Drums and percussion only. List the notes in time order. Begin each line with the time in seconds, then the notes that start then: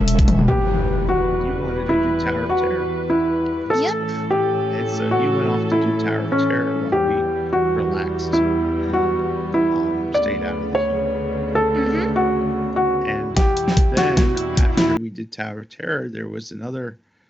0.08 closed hi-hat
0.19 kick, closed hi-hat
0.28 closed hi-hat, high tom
0.39 mid tom
13.37 kick, snare, closed hi-hat
13.57 closed hi-hat
13.68 snare
13.77 kick, closed hi-hat
13.97 snare, closed hi-hat
14.17 kick, snare, closed hi-hat
14.37 closed hi-hat
14.57 kick, closed hi-hat
14.77 snare, closed hi-hat